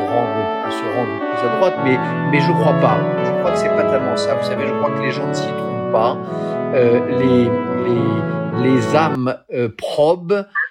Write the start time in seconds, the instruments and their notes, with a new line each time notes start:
0.08 trombone C#4, trumpet A4, cornet E5
0.36 trombone A3
0.64 trombone E4, trumpet G4, cornet C#5
0.92 trombone C#4
1.20 trombone D4, trumpet F#4, cornet D5
1.49 trombone A3
1.77 bass trombone A2, trombone E3, trumpet C#4, cornet A5
2.04 bass trombone B2, trumpet D4
2.33 bass trombone C#3, trumpet E4
2.60 bass trombone C#3, trumpet C#5, cornet E5
2.88 bass trombone D3, trombone F#3, trumpet B4, cornet D5
3.16 bass trombone B2, trumpet A4
3.44 bass trombone E2, trombone G#3, trumpet G#4, cornet E5
3.72 bass trombone G#2, trumpet E4
4.00 bass trombone G#2, trombone G#3, trumpet B4, cornet D5
4.29 bass trombone B2, trumpet G#4
4.56 bass trombone A2, trombone A3, trumpet A4, cornet C#5
4.85 bass trombone C#3, trumpet E4
5.13 bass trombone D3, trombone F#3, trumpet F#4, cornet D5
5.43 bass trombone A2
5.70 bass trombone B2, cornet D5
5.99 bass trombone A2, trumpet C#4
6.27 bass trombone E3, trombone G#3, trumpet B3, cornet E5
6.55 bass trombone B2
6.82 bass trombone G#2, trombone B3, trumpet E4, cornet B4
7.11 bass trombone F#2
7.39 bass trombone G#2
7.67 bass trombone B2, trombone F#3
7.95 bass trombone C#3, trombone E3, trumpet C#4, cornet C#5
8.23 bass trombone A2
8.51 bass trombone A2, trombone F#3, trumpet F#4, cornet A4
8.79 trombone E3
9.07 trombone F#3, trumpet A4